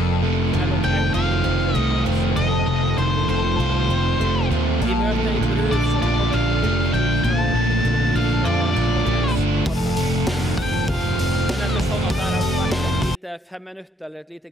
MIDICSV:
0, 0, Header, 1, 7, 480
1, 0, Start_track
1, 0, Tempo, 609137
1, 1864, Time_signature, 4, 2, 24, 8
1, 10363, End_track
2, 0, Start_track
2, 0, Title_t, "Lead electric guitar"
2, 0, Program_c, 0, 29
2, 663, Note_on_c, 0, 79, 88
2, 898, Note_off_c, 0, 79, 0
2, 901, Note_on_c, 0, 77, 91
2, 1389, Note_off_c, 0, 77, 0
2, 1389, Note_on_c, 0, 75, 91
2, 1591, Note_off_c, 0, 75, 0
2, 1861, Note_on_c, 0, 75, 100
2, 2348, Note_off_c, 0, 75, 0
2, 2351, Note_on_c, 0, 72, 85
2, 2589, Note_off_c, 0, 72, 0
2, 2599, Note_on_c, 0, 72, 79
2, 3519, Note_off_c, 0, 72, 0
2, 4501, Note_on_c, 0, 74, 76
2, 4736, Note_off_c, 0, 74, 0
2, 4746, Note_on_c, 0, 74, 89
2, 4991, Note_off_c, 0, 74, 0
2, 4994, Note_on_c, 0, 77, 88
2, 5436, Note_off_c, 0, 77, 0
2, 5466, Note_on_c, 0, 79, 95
2, 5702, Note_on_c, 0, 81, 104
2, 5711, Note_off_c, 0, 79, 0
2, 6426, Note_on_c, 0, 77, 75
2, 6444, Note_off_c, 0, 81, 0
2, 6663, Note_on_c, 0, 74, 74
2, 6671, Note_off_c, 0, 77, 0
2, 7351, Note_off_c, 0, 74, 0
2, 8335, Note_on_c, 0, 79, 87
2, 8580, Note_off_c, 0, 79, 0
2, 8583, Note_on_c, 0, 77, 95
2, 9271, Note_off_c, 0, 77, 0
2, 9545, Note_on_c, 0, 75, 110
2, 9899, Note_off_c, 0, 75, 0
2, 9899, Note_on_c, 0, 74, 110
2, 10019, Note_off_c, 0, 74, 0
2, 10022, Note_on_c, 0, 72, 90
2, 10256, Note_off_c, 0, 72, 0
2, 10265, Note_on_c, 0, 72, 67
2, 10363, Note_off_c, 0, 72, 0
2, 10363, End_track
3, 0, Start_track
3, 0, Title_t, "Twelve-string acoustic guitar"
3, 0, Program_c, 1, 25
3, 0, Note_on_c, 1, 69, 82
3, 422, Note_on_c, 1, 65, 78
3, 656, Note_off_c, 1, 69, 0
3, 659, Note_on_c, 1, 69, 75
3, 896, Note_off_c, 1, 69, 0
3, 899, Note_on_c, 1, 67, 82
3, 922, Note_off_c, 1, 65, 0
3, 1135, Note_on_c, 1, 65, 77
3, 1142, Note_off_c, 1, 67, 0
3, 1379, Note_on_c, 1, 67, 83
3, 1403, Note_off_c, 1, 65, 0
3, 1622, Note_off_c, 1, 67, 0
3, 1622, Note_on_c, 1, 65, 75
3, 1864, Note_on_c, 1, 69, 95
3, 2348, Note_off_c, 1, 65, 0
3, 2348, Note_on_c, 1, 65, 77
3, 2590, Note_off_c, 1, 69, 0
3, 2593, Note_on_c, 1, 69, 78
3, 2837, Note_on_c, 1, 67, 82
3, 2860, Note_off_c, 1, 65, 0
3, 2860, Note_off_c, 1, 69, 0
3, 3070, Note_off_c, 1, 67, 0
3, 3075, Note_on_c, 1, 65, 78
3, 3314, Note_off_c, 1, 65, 0
3, 3317, Note_on_c, 1, 67, 82
3, 3550, Note_off_c, 1, 67, 0
3, 3558, Note_on_c, 1, 65, 76
3, 3796, Note_on_c, 1, 69, 89
3, 4276, Note_off_c, 1, 65, 0
3, 4276, Note_on_c, 1, 65, 74
3, 4508, Note_off_c, 1, 69, 0
3, 4511, Note_on_c, 1, 69, 77
3, 4748, Note_on_c, 1, 67, 85
3, 4771, Note_off_c, 1, 65, 0
3, 4771, Note_off_c, 1, 69, 0
3, 4984, Note_off_c, 1, 67, 0
3, 4987, Note_on_c, 1, 65, 79
3, 5227, Note_off_c, 1, 65, 0
3, 5230, Note_on_c, 1, 67, 77
3, 5466, Note_off_c, 1, 67, 0
3, 5469, Note_on_c, 1, 65, 68
3, 5708, Note_on_c, 1, 69, 94
3, 6185, Note_off_c, 1, 65, 0
3, 6185, Note_on_c, 1, 65, 80
3, 6424, Note_off_c, 1, 69, 0
3, 6427, Note_on_c, 1, 69, 77
3, 6661, Note_on_c, 1, 67, 80
3, 6685, Note_off_c, 1, 65, 0
3, 6685, Note_off_c, 1, 69, 0
3, 6901, Note_off_c, 1, 67, 0
3, 6906, Note_on_c, 1, 65, 79
3, 7139, Note_off_c, 1, 65, 0
3, 7142, Note_on_c, 1, 67, 76
3, 7381, Note_off_c, 1, 67, 0
3, 7384, Note_on_c, 1, 65, 72
3, 7616, Note_on_c, 1, 69, 84
3, 8096, Note_off_c, 1, 65, 0
3, 8096, Note_on_c, 1, 65, 81
3, 8330, Note_off_c, 1, 69, 0
3, 8333, Note_on_c, 1, 69, 77
3, 8571, Note_on_c, 1, 67, 75
3, 8595, Note_off_c, 1, 65, 0
3, 8595, Note_off_c, 1, 69, 0
3, 8811, Note_off_c, 1, 67, 0
3, 8814, Note_on_c, 1, 65, 72
3, 9056, Note_off_c, 1, 65, 0
3, 9059, Note_on_c, 1, 67, 79
3, 9295, Note_off_c, 1, 67, 0
3, 9298, Note_on_c, 1, 65, 72
3, 9541, Note_on_c, 1, 69, 89
3, 10022, Note_off_c, 1, 65, 0
3, 10022, Note_on_c, 1, 65, 83
3, 10266, Note_off_c, 1, 69, 0
3, 10269, Note_on_c, 1, 69, 81
3, 10363, Note_off_c, 1, 65, 0
3, 10363, Note_off_c, 1, 69, 0
3, 10363, End_track
4, 0, Start_track
4, 0, Title_t, "Overdriven electric guitar"
4, 0, Program_c, 2, 29
4, 178, Note_on_c, 2, 57, 66
4, 660, Note_on_c, 2, 60, 68
4, 1127, Note_off_c, 2, 60, 0
4, 1369, Note_off_c, 2, 57, 0
4, 1611, Note_on_c, 2, 60, 62
4, 2097, Note_on_c, 2, 57, 66
4, 2576, Note_off_c, 2, 60, 0
4, 2586, Note_on_c, 2, 60, 62
4, 3056, Note_off_c, 2, 60, 0
4, 3310, Note_off_c, 2, 57, 0
4, 3551, Note_on_c, 2, 60, 63
4, 3787, Note_off_c, 2, 60, 0
4, 4029, Note_on_c, 2, 57, 71
4, 4499, Note_on_c, 2, 62, 60
4, 4970, Note_off_c, 2, 62, 0
4, 5215, Note_off_c, 2, 57, 0
4, 5453, Note_on_c, 2, 62, 66
4, 5940, Note_on_c, 2, 57, 66
4, 6404, Note_off_c, 2, 62, 0
4, 6414, Note_on_c, 2, 62, 64
4, 6883, Note_off_c, 2, 62, 0
4, 7131, Note_off_c, 2, 57, 0
4, 7371, Note_on_c, 2, 62, 71
4, 7616, Note_off_c, 2, 62, 0
4, 7859, Note_on_c, 2, 57, 63
4, 8342, Note_on_c, 2, 60, 71
4, 8816, Note_off_c, 2, 60, 0
4, 9056, Note_off_c, 2, 57, 0
4, 9299, Note_on_c, 2, 60, 68
4, 9783, Note_on_c, 2, 57, 69
4, 10250, Note_off_c, 2, 60, 0
4, 10260, Note_on_c, 2, 60, 71
4, 10363, Note_off_c, 2, 57, 0
4, 10363, Note_off_c, 2, 60, 0
4, 10363, End_track
5, 0, Start_track
5, 0, Title_t, "Distorted electric guitar"
5, 0, Program_c, 3, 30
5, 0, Note_on_c, 3, 41, 69
5, 176, Note_on_c, 3, 48, 70
5, 410, Note_on_c, 3, 51, 67
5, 660, Note_on_c, 3, 57, 77
5, 902, Note_on_c, 3, 65, 75
5, 1143, Note_off_c, 3, 41, 0
5, 1143, Note_on_c, 3, 60, 60
5, 1379, Note_off_c, 3, 48, 0
5, 1392, Note_off_c, 3, 57, 0
5, 1395, Note_on_c, 3, 57, 70
5, 1616, Note_off_c, 3, 51, 0
5, 1629, Note_on_c, 3, 51, 62
5, 1864, Note_on_c, 3, 41, 71
5, 2106, Note_on_c, 3, 48, 68
5, 2336, Note_off_c, 3, 51, 0
5, 2343, Note_off_c, 3, 60, 0
5, 2345, Note_on_c, 3, 51, 74
5, 2369, Note_off_c, 3, 65, 0
5, 2587, Note_off_c, 3, 57, 0
5, 2590, Note_on_c, 3, 57, 74
5, 2837, Note_on_c, 3, 65, 77
5, 3063, Note_off_c, 3, 41, 0
5, 3073, Note_on_c, 3, 60, 56
5, 3304, Note_off_c, 3, 48, 0
5, 3310, Note_off_c, 3, 57, 0
5, 3313, Note_on_c, 3, 57, 59
5, 3538, Note_off_c, 3, 51, 0
5, 3547, Note_on_c, 3, 51, 64
5, 3785, Note_off_c, 3, 51, 0
5, 3788, Note_off_c, 3, 60, 0
5, 3795, Note_on_c, 3, 46, 76
5, 3819, Note_off_c, 3, 57, 0
5, 4031, Note_on_c, 3, 50, 65
5, 4259, Note_off_c, 3, 50, 0
5, 4268, Note_on_c, 3, 50, 69
5, 4506, Note_on_c, 3, 57, 76
5, 4741, Note_off_c, 3, 65, 0
5, 4744, Note_on_c, 3, 65, 75
5, 4983, Note_on_c, 3, 62, 66
5, 4988, Note_off_c, 3, 46, 0
5, 5216, Note_off_c, 3, 57, 0
5, 5219, Note_on_c, 3, 57, 65
5, 5450, Note_off_c, 3, 50, 0
5, 5460, Note_on_c, 3, 50, 67
5, 5702, Note_on_c, 3, 46, 80
5, 5930, Note_off_c, 3, 50, 0
5, 5939, Note_on_c, 3, 50, 71
5, 6178, Note_off_c, 3, 50, 0
5, 6182, Note_off_c, 3, 62, 0
5, 6187, Note_on_c, 3, 50, 68
5, 6429, Note_off_c, 3, 57, 0
5, 6432, Note_on_c, 3, 57, 73
5, 6667, Note_off_c, 3, 65, 0
5, 6670, Note_on_c, 3, 65, 73
5, 6902, Note_off_c, 3, 46, 0
5, 6907, Note_on_c, 3, 62, 58
5, 7145, Note_off_c, 3, 57, 0
5, 7148, Note_on_c, 3, 57, 63
5, 7381, Note_off_c, 3, 50, 0
5, 7391, Note_on_c, 3, 50, 60
5, 7625, Note_off_c, 3, 62, 0
5, 7626, Note_off_c, 3, 50, 0
5, 7629, Note_on_c, 3, 41, 73
5, 7866, Note_on_c, 3, 48, 72
5, 8092, Note_on_c, 3, 51, 70
5, 8115, Note_off_c, 3, 57, 0
5, 8115, Note_off_c, 3, 65, 0
5, 8345, Note_on_c, 3, 57, 77
5, 8581, Note_on_c, 3, 65, 75
5, 8819, Note_on_c, 3, 60, 61
5, 8825, Note_off_c, 3, 41, 0
5, 9058, Note_off_c, 3, 57, 0
5, 9061, Note_on_c, 3, 57, 67
5, 9064, Note_off_c, 3, 48, 0
5, 9297, Note_off_c, 3, 51, 0
5, 9308, Note_on_c, 3, 51, 63
5, 9544, Note_on_c, 3, 41, 72
5, 9775, Note_on_c, 3, 48, 65
5, 10017, Note_off_c, 3, 51, 0
5, 10020, Note_off_c, 3, 60, 0
5, 10026, Note_on_c, 3, 51, 66
5, 10050, Note_off_c, 3, 65, 0
5, 10260, Note_off_c, 3, 57, 0
5, 10263, Note_on_c, 3, 57, 77
5, 10363, Note_off_c, 3, 41, 0
5, 10363, Note_off_c, 3, 48, 0
5, 10363, Note_off_c, 3, 51, 0
5, 10363, Note_off_c, 3, 57, 0
5, 10363, End_track
6, 0, Start_track
6, 0, Title_t, "Fingered electric bass"
6, 0, Program_c, 4, 33
6, 0, Note_on_c, 4, 29, 87
6, 396, Note_off_c, 4, 29, 0
6, 427, Note_on_c, 4, 29, 74
6, 652, Note_off_c, 4, 29, 0
6, 664, Note_on_c, 4, 29, 84
6, 890, Note_off_c, 4, 29, 0
6, 901, Note_on_c, 4, 29, 82
6, 1128, Note_off_c, 4, 29, 0
6, 1148, Note_on_c, 4, 29, 81
6, 1372, Note_off_c, 4, 29, 0
6, 1388, Note_on_c, 4, 36, 84
6, 1612, Note_off_c, 4, 36, 0
6, 1624, Note_on_c, 4, 29, 83
6, 1849, Note_off_c, 4, 29, 0
6, 1867, Note_on_c, 4, 29, 94
6, 2091, Note_off_c, 4, 29, 0
6, 2105, Note_on_c, 4, 29, 84
6, 2330, Note_off_c, 4, 29, 0
6, 2346, Note_on_c, 4, 29, 82
6, 2570, Note_off_c, 4, 29, 0
6, 2586, Note_on_c, 4, 29, 82
6, 2810, Note_off_c, 4, 29, 0
6, 2823, Note_on_c, 4, 36, 78
6, 3049, Note_off_c, 4, 36, 0
6, 3064, Note_on_c, 4, 29, 87
6, 3289, Note_off_c, 4, 29, 0
6, 3304, Note_on_c, 4, 29, 88
6, 3529, Note_off_c, 4, 29, 0
6, 3545, Note_on_c, 4, 39, 84
6, 3770, Note_off_c, 4, 39, 0
6, 3784, Note_on_c, 4, 34, 89
6, 4234, Note_off_c, 4, 34, 0
6, 4263, Note_on_c, 4, 34, 76
6, 4488, Note_off_c, 4, 34, 0
6, 4504, Note_on_c, 4, 34, 85
6, 4729, Note_off_c, 4, 34, 0
6, 4749, Note_on_c, 4, 34, 87
6, 4971, Note_off_c, 4, 34, 0
6, 4992, Note_on_c, 4, 34, 77
6, 5213, Note_off_c, 4, 34, 0
6, 5226, Note_on_c, 4, 29, 81
6, 5450, Note_off_c, 4, 29, 0
6, 5466, Note_on_c, 4, 34, 93
6, 5690, Note_off_c, 4, 34, 0
6, 5700, Note_on_c, 4, 34, 90
6, 5926, Note_off_c, 4, 34, 0
6, 5936, Note_on_c, 4, 34, 85
6, 6164, Note_off_c, 4, 34, 0
6, 6180, Note_on_c, 4, 34, 82
6, 6407, Note_off_c, 4, 34, 0
6, 6422, Note_on_c, 4, 34, 88
6, 6648, Note_off_c, 4, 34, 0
6, 6663, Note_on_c, 4, 41, 84
6, 6888, Note_off_c, 4, 41, 0
6, 6905, Note_on_c, 4, 34, 72
6, 7129, Note_off_c, 4, 34, 0
6, 7140, Note_on_c, 4, 34, 77
6, 7366, Note_off_c, 4, 34, 0
6, 7380, Note_on_c, 4, 31, 78
6, 7606, Note_off_c, 4, 31, 0
6, 8095, Note_on_c, 4, 29, 85
6, 8323, Note_off_c, 4, 29, 0
6, 8334, Note_on_c, 4, 29, 88
6, 8563, Note_off_c, 4, 29, 0
6, 8571, Note_on_c, 4, 29, 89
6, 8801, Note_off_c, 4, 29, 0
6, 8807, Note_on_c, 4, 29, 77
6, 9040, Note_off_c, 4, 29, 0
6, 9051, Note_on_c, 4, 36, 83
6, 9282, Note_off_c, 4, 36, 0
6, 9297, Note_on_c, 4, 29, 88
6, 9525, Note_off_c, 4, 29, 0
6, 9537, Note_on_c, 4, 29, 88
6, 9765, Note_off_c, 4, 29, 0
6, 9773, Note_on_c, 4, 29, 83
6, 10003, Note_off_c, 4, 29, 0
6, 10009, Note_on_c, 4, 29, 81
6, 10241, Note_off_c, 4, 29, 0
6, 10257, Note_on_c, 4, 29, 96
6, 10363, Note_off_c, 4, 29, 0
6, 10363, End_track
7, 0, Start_track
7, 0, Title_t, "Drums"
7, 7610, Note_on_c, 9, 46, 84
7, 7612, Note_on_c, 9, 36, 121
7, 7689, Note_off_c, 9, 46, 0
7, 7691, Note_off_c, 9, 36, 0
7, 7852, Note_on_c, 9, 46, 50
7, 7931, Note_off_c, 9, 46, 0
7, 8089, Note_on_c, 9, 46, 69
7, 8092, Note_on_c, 9, 38, 100
7, 8168, Note_off_c, 9, 46, 0
7, 8171, Note_off_c, 9, 38, 0
7, 8333, Note_on_c, 9, 36, 75
7, 8334, Note_on_c, 9, 46, 55
7, 8412, Note_off_c, 9, 36, 0
7, 8413, Note_off_c, 9, 46, 0
7, 8574, Note_on_c, 9, 36, 108
7, 8577, Note_on_c, 9, 46, 65
7, 8653, Note_off_c, 9, 36, 0
7, 8656, Note_off_c, 9, 46, 0
7, 8817, Note_on_c, 9, 46, 44
7, 8896, Note_off_c, 9, 46, 0
7, 9054, Note_on_c, 9, 46, 72
7, 9057, Note_on_c, 9, 38, 114
7, 9132, Note_off_c, 9, 46, 0
7, 9136, Note_off_c, 9, 38, 0
7, 9295, Note_on_c, 9, 36, 84
7, 9300, Note_on_c, 9, 46, 52
7, 9374, Note_off_c, 9, 36, 0
7, 9379, Note_off_c, 9, 46, 0
7, 9533, Note_on_c, 9, 46, 85
7, 9535, Note_on_c, 9, 36, 114
7, 9612, Note_off_c, 9, 46, 0
7, 9614, Note_off_c, 9, 36, 0
7, 9777, Note_on_c, 9, 46, 56
7, 9856, Note_off_c, 9, 46, 0
7, 10017, Note_on_c, 9, 46, 73
7, 10020, Note_on_c, 9, 38, 101
7, 10096, Note_off_c, 9, 46, 0
7, 10099, Note_off_c, 9, 38, 0
7, 10259, Note_on_c, 9, 36, 74
7, 10264, Note_on_c, 9, 46, 59
7, 10338, Note_off_c, 9, 36, 0
7, 10342, Note_off_c, 9, 46, 0
7, 10363, End_track
0, 0, End_of_file